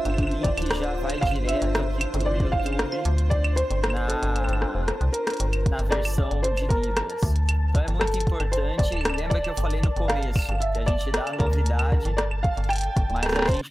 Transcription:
Already playing: D4 F4 C5 E5
0.05 G1, closed hi-hat, claves
0.10 claves
0.14 claves
0.18 kick, closed hi-hat, claves
0.23 claves
0.27 claves
0.31 closed hi-hat
0.43 G1 D5, kick, closed hi-hat
0.57 D1, closed hi-hat, claves
0.62 closed hi-hat
0.66 closed hi-hat
0.71 cross-stick, closed hi-hat
0.75 closed hi-hat
0.79 closed hi-hat
0.84 closed hi-hat
1.10 closed hi-hat, claves
1.14 claves
1.18 F5, claves
1.23 G1, kick, closed hi-hat, claves
1.27 claves
1.31 claves
1.36 closed hi-hat
1.47 E5, closed hi-hat, claves
1.62 G1, closed hi-hat
1.75 cross-stick, closed hi-hat
2.01 closed hi-hat, claves
2.14 G1, closed hi-hat
2.20 closed hi-hat
2.26 D5
2.40 kick, closed hi-hat
2.52 F5, kick, claves
2.60 claves
2.66 closed hi-hat, claves
2.73 claves
2.79 cross-stick, closed hi-hat
2.92 claves
3.05 D2, closed hi-hat
3.18 closed hi-hat
3.30 D5, kick, closed hi-hat
3.44 closed hi-hat, claves
3.56 C5, closed hi-hat
3.71 G1, closed hi-hat
3.84 cross-stick, closed hi-hat
3.90 claves
3.97 closed hi-hat
4.08 A4, closed hi-hat
4.23 G1, closed hi-hat
4.36 closed hi-hat, claves
4.44 claves
4.49 G1, closed hi-hat
4.53 claves
4.62 cross-stick
4.75 F1
4.88 cross-stick, closed hi-hat
5.01 C2, closed hi-hat
5.13 A#4, closed hi-hat
5.27 cross-stick, closed hi-hat
5.30 closed hi-hat
5.34 closed hi-hat
5.37 G1 A5, closed hi-hat
5.40 closed hi-hat
5.53 closed hi-hat, claves
5.66 kick, closed hi-hat
5.79 G1, closed hi-hat
5.91 D5, cross-stick, closed hi-hat
6.05 closed hi-hat, claves
6.18 kick
6.31 G1, closed hi-hat
6.43 C5, closed hi-hat
6.57 closed hi-hat, claves
6.62 C5
6.69 A#4, kick, closed hi-hat
6.84 closed hi-hat
6.97 cross-stick, closed hi-hat, claves
7.10 closed hi-hat
7.23 D2, kick, closed hi-hat
7.36 closed hi-hat
7.49 closed hi-hat, claves
7.75 kick, closed hi-hat
7.88 G1, closed hi-hat
8.00 A4, cross-stick, closed hi-hat, claves
8.07 closed hi-hat
8.14 closed hi-hat
8.20 closed hi-hat
8.27 kick, closed hi-hat
8.40 G1, closed hi-hat, claves
8.52 C5, closed hi-hat
8.78 G1 D5, kick, closed hi-hat
8.92 D1, closed hi-hat, claves
8.97 claves
9.01 claves
9.05 cross-stick, closed hi-hat, claves
9.10 claves
9.14 claves
9.18 closed hi-hat
9.30 D5, kick, closed hi-hat
9.44 closed hi-hat, claves
9.57 G1, closed hi-hat
9.70 closed hi-hat
9.83 kick, closed hi-hat, claves
9.97 G1, closed hi-hat
10.08 F5, cross-stick, closed hi-hat
10.23 closed hi-hat
10.36 kick, closed hi-hat, claves
10.39 claves
10.42 claves
10.45 closed hi-hat, claves
10.49 G1, claves
10.52 claves
10.55 claves
10.59 E5, closed hi-hat, claves
10.75 closed hi-hat
10.86 D5, kick, closed hi-hat, claves
11.01 closed hi-hat
11.14 cross-stick, closed hi-hat
11.27 closed hi-hat, claves
11.34 claves
11.39 D2 A#4, kick, closed hi-hat, claves
11.47 claves
11.53 closed hi-hat
11.66 closed hi-hat
11.79 closed hi-hat, claves
11.92 kick
12.05 G1, closed hi-hat
12.17 D5, cross-stick, closed hi-hat
12.31 claves
12.43 F5, kick, closed hi-hat
12.57 G1, closed hi-hat
12.64 closed hi-hat
12.69 G5, closed hi-hat, claves
12.73 closed hi-hat
12.76 closed hi-hat
12.78 closed hi-hat
12.81 closed hi-hat
12.84 closed hi-hat
12.97 G1, kick, closed hi-hat
13.10 D1, closed hi-hat
13.16 closed hi-hat
13.23 cross-stick, closed hi-hat, claves
13.26 cross-stick
13.29 cross-stick, closed hi-hat
13.32 cross-stick
13.36 cross-stick, closed hi-hat
13.39 cross-stick
13.42 cross-stick
13.45 C5, kick, cross-stick, closed hi-hat
13.51 closed hi-hat
13.54 closed hi-hat
13.57 closed hi-hat

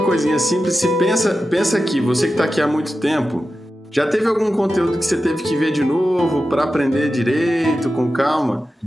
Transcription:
Already playing: D3 B4
0.11 A3 A4
0.26 B4
0.64 C5
0.82 F3 B4
1.19 F3 A4
1.57 E3 E4
1.98 G#3
2.18 G#4
2.33 A2 A3 C4
2.37 A4
4.69 E2 B3 G4
4.87 A4
5.25 B4
5.45 E3 A4
5.82 G4
6.19 E2 B3 E4
6.73 D4
6.92 A2 C4
7.28 D4
7.46 F#4
7.64 B2 E4
7.73 D4
7.78 E4

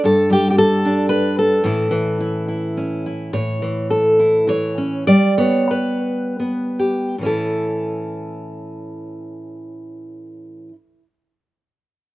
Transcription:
0.04 G2 A4
0.30 G3 G4
0.50 G4
0.58 A4
0.85 D4
1.09 B4
1.39 A4
1.64 A2 E3 C#4 E4
1.91 E3
2.21 E4
2.48 E4
2.77 C#4
3.06 E4
3.33 A2 C#5
3.62 E3
3.90 A4
4.19 E4
4.47 E3 C#5
4.78 C#4
5.07 G3 D5
5.38 B3 C#5
5.71 B4
6.40 B3
6.79 G4
7.18 A2 E3
7.23 C#4 E4 A4

